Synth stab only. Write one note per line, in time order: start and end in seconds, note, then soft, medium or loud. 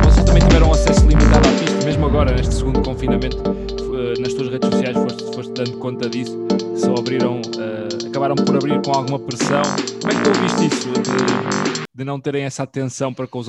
0.87 0.93 G3 loud
0.87 0.93 A#3 medium
0.87 0.93 D4 medium
0.87 0.93 A4 loud
0.97 1.06 G3 medium
0.97 1.06 A#3 medium
0.97 1.06 D4 medium
0.97 1.06 A4 loud
1.20 1.29 G3 medium
1.20 1.29 A#3 medium
1.20 1.29 D4 medium
1.20 1.29 A4 loud
1.34 1.42 G3 medium
1.34 1.42 A#3 medium
1.34 1.42 D4 medium
1.34 1.42 A#4 loud
1.44 1.58 G3 medium
1.44 1.58 A#3 medium
1.44 1.58 D4 medium
1.44 1.58 A4 loud
1.67 1.81 G3 medium
1.67 1.81 A#3 medium
1.67 1.81 D4 medium
1.67 1.81 A4 loud
2.75 2.81 G3 medium
2.75 2.81 A#3 medium
2.75 2.81 D4 medium
2.75 2.81 A4 loud
3.08 3.16 G3 medium
3.08 3.16 A#3 medium
3.08 3.17 D4 medium
3.08 3.17 A4 medium
3.45 3.51 G3 medium
3.45 3.51 A#3 medium
3.45 3.51 D4 medium
3.45 3.51 A4 medium
4.62 4.68 G3 medium
4.62 4.68 A#3 medium
4.62 4.68 D4 medium
4.62 4.68 A4 loud
4.72 4.81 G3 medium
4.72 4.81 A#3 medium
4.72 4.81 D4 medium
4.72 4.81 A4 loud
4.95 5.04 G3 medium
4.95 5.04 A#3 medium
4.95 5.04 D4 medium
4.95 5.04 A4 medium
6.50 6.56 G3 medium
6.50 6.56 A#3 medium
6.50 6.56 D4 medium
6.50 6.56 A4 medium
6.83 6.92 G3 medium
6.83 6.92 A#3 medium
6.83 6.92 D4 medium
6.83 6.92 A4 medium
7.20 7.26 G3 medium
7.20 7.26 A#3 medium
7.20 7.26 D4 medium
7.20 7.26 A4 medium
8.37 8.43 G3 medium
8.37 8.43 A#3 medium
8.37 8.43 D4 medium
8.37 8.43 A4 loud
8.47 8.56 G3 medium
8.47 8.56 A#3 medium
8.47 8.56 D4 medium
8.47 8.56 A4 loud
8.70 8.79 G3 medium
8.70 8.79 A#3 medium
8.70 8.79 D4 medium
8.70 8.79 A4 medium
10.25 10.31 G3 medium
10.25 10.31 A#3 medium
10.25 10.31 D4 medium
10.25 10.31 A4 loud
10.58 10.67 G3 medium
10.58 10.66 A#3 medium
10.58 10.66 D4 medium
10.58 10.66 A4 medium
10.95 11.01 G3 medium
10.95 11.01 A#3 medium
10.95 11.01 D4 medium
10.95 11.01 A4 medium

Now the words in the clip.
Vocês também tiveram acesso limitado à pista, mesmo agora, neste segundo confinamento, uh, nas tuas redes sociais, foste, foste dando conta disso. Só abriram, uh, acabaram por abrir com alguma pressão. Como é que tu ouviste isso, de, de não terem essa atenção para com os